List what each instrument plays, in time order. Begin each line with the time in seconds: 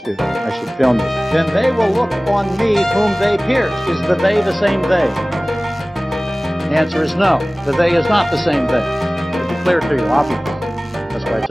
0.05 cuban tres A5
0.19 fingered electric bass C2, grand piano G3 C4 D#4, trumpet section A#4 F5, cowbell, high conga, high timbale, long guiro
0.35 grand piano A#2 A#3 A#4, cowbell, low agogo, long guiro
0.51 high conga, low agogo
0.67 grand piano F3 F4 F5, cowbell, high conga, short guiro
0.83 fingered electric bass C2, grand piano D#3 D#4 D#5, trumpet section G4 D#5, cowbell, low agogo, short guiro
0.99 cowbell, high conga, low conga, low agogo, long guiro
1.15 grand piano G3 G4 G5, high conga
1.31 fingered electric bass F2, cowbell, high conga, low agogo, short guiro
1.47 grand piano D#3 D#4 D#5, cowbell, high conga, short guiro
1.62 trumpet section D#4 C5, cowbell, high conga, low agogo, long guiro
1.79 grand piano F3 F4 F5, trumpet section F4 D5, high conga, low agogo
1.95 trumpet section D#4 C5, cowbell, high conga, short guiro
2.10 fingered electric bass C2, grand piano D#3 D#4 D#5, cowbell, low agogo, short guiro
2.26 cowbell, high conga, low agogo, long guiro
2.43 grand piano G3 G4 G5, high conga
2.59 fingered electric bass G1, grand piano C4 C5 C6, cowbell, high conga, low timbale, low agogo, short guiro
2.74 trumpet section A#4 F5, high conga, low agogo, short guiro
2.90 grand piano A#2 A#3 A#4, cowbell, low agogo, long guiro
3.07 high conga, low agogo
3.22 grand piano F3 F4 F5, cowbell, high conga, short guiro
3.38 fingered electric bass C2, grand piano D#3 D#4 D#5, trumpet section G4 D#5, cowbell, low agogo, short guiro
3.55 cowbell, high conga, low conga, low agogo, long guiro
3.71 grand piano G3 G4 G5, high conga
3.87 fingered electric bass F2, cowbell, high conga, low timbale, low agogo, short guiro
4.03 grand piano D#3 D#4 D#5, cowbell, high conga, short guiro
4.19 trumpet section D#4 C5, cowbell, low agogo, long guiro
4.34 grand piano F3 F4 F5, trumpet section G4 D#5, high conga, low agogo
4.50 trumpet section D#4 C5, cowbell, high conga, short guiro
4.67 fingered electric bass C2, grand piano D#3 D#4 D#5, cowbell, high timbale, low agogo, short guiro
4.83 cowbell, high conga, high timbale, low agogo, long guiro
5.00 grand piano G3 G4 G5, high conga, high timbale
5.16 fingered electric bass G1, grand piano C4 C5 C6, cowbell, high conga, low timbale, low agogo, short guiro
5.31 trumpet section A#4 F5, high conga, low timbale, low agogo, short guiro
5.48 grand piano A#2 A#3 A#4, cowbell, low agogo, long guiro
5.64 high conga, low agogo
5.79 grand piano F3 F4 F5, cowbell, high conga, short guiro
5.95 fingered electric bass C2, grand piano D#3 D#4 D#5, trumpet section G4 D#5, cowbell, low agogo, short guiro
6.11 cowbell, high conga, low conga, low agogo, long guiro
6.27 grand piano G3 G4 G5
6.44 fingered electric bass F2, cowbell, high conga, low agogo, short guiro
6.59 grand piano D#3 D#4 D#5, cowbell, high conga, short guiro
6.76 trumpet section D#4 C5, cowbell, low agogo, long guiro
6.92 grand piano F3 F4 F5, trumpet section F4 D5, high conga, low agogo
7.08 trumpet section D#4 C5, cowbell, high conga, short guiro
7.24 fingered electric bass C2, grand piano D#3 D#4 D#5, cowbell, low agogo, short guiro
7.40 cowbell, high conga, low agogo, long guiro
7.57 grand piano G3 G4 G5
7.72 fingered electric bass G1, grand piano C4 C5 C6, cowbell, high conga, low agogo, short guiro
7.88 trumpet section A#4 F5, high conga, low agogo, short guiro
8.05 grand piano A#2 A#3 A#4, cowbell, low agogo, long guiro
8.20 high conga, low agogo
8.36 grand piano F3 F4 F5, cowbell, high conga, short guiro
8.52 fingered electric bass C2, grand piano D#3 D#4 D#5, trumpet section G4 D#5, cowbell, low agogo, short guiro
8.68 cowbell, high conga, low conga, low agogo, long guiro
8.85 grand piano G3 G4 G5, high conga
9.01 fingered electric bass F2, cowbell, high conga, low agogo, short guiro
9.16 grand piano D#3 D#4 D#5, cowbell, high conga, short guiro
9.33 trumpet section D#4 C5, cowbell, high bongo, high timbale, low agogo, long guiro
9.49 grand piano F3 F4 F5, high bongo, high conga, high timbale, low agogo
9.66 trumpet section D#4 A#4, cowbell, high bongo, high conga, high timbale, short guiro
9.81 fingered electric bass C2, grand piano D#3 D#4 D#5, cowbell, high bongo, low timbale, low agogo, short guiro
9.97 trombone section D#4, cowbell, high conga, low agogo, long guiro
10.13 grand piano G3 G4 G5, low bongo
10.29 fingered electric bass G1, grand piano C4 C5 C6, trombone section C4, cowbell, low bongo, high conga, low timbale, low agogo, short guiro
10.46 low bongo, high conga, low timbale, low agogo, short guiro
10.62 grand piano A3 A#3 F4, cowbell, high conga, low agogo, long guiro
10.77 high conga, low agogo
10.94 grand piano D4 G4 A#4 D5, cowbell, high conga, short guiro
11.10 fingered electric bass C2, cowbell, high conga, low agogo, short guiro
11.22 grand piano G3 D5, cowbell, low agogo, long guiro
11.27 grand piano C4 D#4 G4 C5 D#5, high conga, low conga
11.38 grand piano F#5
11.43 grand piano G4 C5 D#5 G5, high conga